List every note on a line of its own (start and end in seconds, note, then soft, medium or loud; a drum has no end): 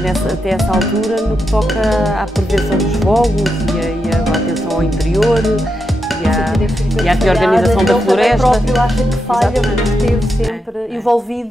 0.00 0.34 G#1 loud
0.00 6.56 D#4 medium
0.00 6.54 G5 medium
0.07 closed hi-hat medium
0.07 high conga medium
0.15 0.30 D#5 medium
0.15 snare medium
0.15 closed hi-hat medium
0.29 closed hi-hat medium
0.51 closed hi-hat soft
0.51 high conga medium
0.59 0.70 D#1 loud
0.59 0.75 F5 medium
0.59 kick loud
0.59 closed hi-hat loud
0.73 0.80 D#1 medium
0.73 2.69 G#3 loud
0.73 2.69 C4 medium
0.73 2.69 D#4 loud
0.73 2.69 G4 loud
0.73 closed hi-hat medium
0.81 cross-stick loud
0.95 closed hi-hat soft
1.03 closed hi-hat loud
1.17 1.28 D#5 medium
1.17 closed hi-hat medium
1.25 1.44 G#1 loud
1.40 closed hi-hat medium
1.47 2.11 G#1 loud
1.47 closed hi-hat loud
1.62 1.72 C5 medium
1.62 closed hi-hat medium
1.70 cross-stick loud
1.84 cross-stick medium
1.84 closed hi-hat soft
1.84 high conga medium
1.92 2.07 C5 medium
1.92 closed hi-hat medium
2.06 closed hi-hat medium
2.28 closed hi-hat soft
2.36 kick loud
2.36 closed hi-hat loud
2.50 2.99 G#1 loud
2.50 2.55 G#4 medium
2.50 closed hi-hat medium
2.58 cross-stick loud
2.72 2.77 G#3 medium
2.72 2.77 C4 medium
2.72 2.77 D#4 medium
2.72 2.77 A#4 loud
2.72 closed hi-hat soft
2.80 3.24 G#4 medium
2.80 closed hi-hat medium
2.94 closed hi-hat medium
2.94 high conga medium
3.02 3.20 G#1 loud
3.02 kick loud
3.16 closed hi-hat medium
3.24 3.87 G#1 loud
3.24 closed hi-hat loud
3.38 closed hi-hat medium
3.46 cross-stick loud
3.60 closed hi-hat medium
3.60 high conga medium
3.68 3.83 D#5 medium
3.68 snare medium
3.68 closed hi-hat medium
3.82 closed hi-hat medium
4.04 closed hi-hat soft
4.04 high conga medium
4.12 4.23 D#1 loud
4.12 4.28 F5 medium
4.12 kick loud
4.12 closed hi-hat loud
4.26 4.33 D#1 medium
4.26 6.22 G#3 loud
4.26 6.22 C4 medium
4.26 6.22 D#4 loud
4.26 6.22 G4 loud
4.26 closed hi-hat medium
4.34 cross-stick loud
4.48 closed hi-hat soft
4.56 closed hi-hat medium
4.70 4.81 D#5 medium
4.70 closed hi-hat medium
4.78 4.97 G#1 loud
4.92 closed hi-hat soft
5.00 5.64 G#1 loud
5.00 closed hi-hat loud
5.14 closed hi-hat medium
5.23 cross-stick loud
5.36 cross-stick medium
5.36 closed hi-hat medium
5.36 high conga medium
5.45 5.60 D#5 medium
5.45 closed hi-hat medium
5.59 closed hi-hat medium
5.67 5.76 F5 medium
5.81 5.86 F5 medium
5.81 closed hi-hat soft
5.89 kick loud
5.89 closed hi-hat loud
6.03 6.08 G#5 medium
6.03 closed hi-hat medium
6.11 cross-stick loud
6.25 6.34 D#2 medium
6.25 6.30 G#3 loud
6.25 6.30 C4 medium
6.25 6.30 D#4 medium
6.25 6.30 A#4 loud
6.25 closed hi-hat soft
6.33 6.44 D#1 medium
6.33 closed hi-hat medium
6.47 closed hi-hat medium
6.47 high conga medium
6.55 6.73 F1 loud
6.55 10.48 G#3 medium
6.55 10.48 G5 medium
6.55 kick loud
6.69 closed hi-hat medium
6.77 7.40 F1 loud
6.77 closed hi-hat loud
6.91 closed hi-hat medium
6.99 cross-stick loud
7.13 closed hi-hat medium
7.13 high conga medium
7.21 7.36 D#5 medium
7.21 snare medium
7.21 closed hi-hat medium
7.35 closed hi-hat medium
7.57 closed hi-hat soft
7.57 high conga medium
7.65 7.76 C2 loud
7.65 7.80 F5 loud
7.65 kick loud
7.65 closed hi-hat loud
7.79 7.85 C2 medium
7.79 9.74 G#3 loud
7.79 9.74 D#4 loud
7.79 9.74 F4 medium
7.79 9.74 G4 loud
7.79 closed hi-hat medium
7.87 cross-stick loud
8.01 closed hi-hat soft
8.09 closed hi-hat medium
8.23 8.34 D#5 medium
8.23 closed hi-hat medium
8.32 8.50 F1 loud
8.45 closed hi-hat medium
8.53 9.17 F1 loud
8.53 closed hi-hat loud
8.67 8.78 C5 medium
8.67 closed hi-hat medium
8.75 cross-stick loud
8.89 cross-stick medium
8.89 closed hi-hat medium
8.89 high conga medium
8.98 9.13 C5 medium
8.98 closed hi-hat medium
9.12 closed hi-hat medium
9.34 closed hi-hat soft
9.42 kick loud
9.42 closed hi-hat loud
9.56 10.05 F1 loud
9.56 9.61 G#4 medium
9.56 closed hi-hat medium
9.64 9.73 G#4 medium
9.64 cross-stick loud
9.78 9.83 G#3 loud
9.78 9.83 D#4 medium
9.78 9.83 F4 medium
9.78 9.83 A#4 loud
9.78 closed hi-hat soft
9.86 10.30 G#4 medium
9.86 closed hi-hat medium
10.00 closed hi-hat medium
10.00 high conga medium
10.08 10.26 F1 loud
10.08 kick loud
10.22 closed hi-hat medium
10.30 10.48 F1 loud
10.30 closed hi-hat loud
10.44 closed hi-hat medium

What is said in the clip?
nessa, até essa altura no que toca à prevenção dos fogos e a, e a atenção ao interior e, a, e à reorganização da floresta. Ele próprio acha que falha Exatamente. porque esteve sempre é, é.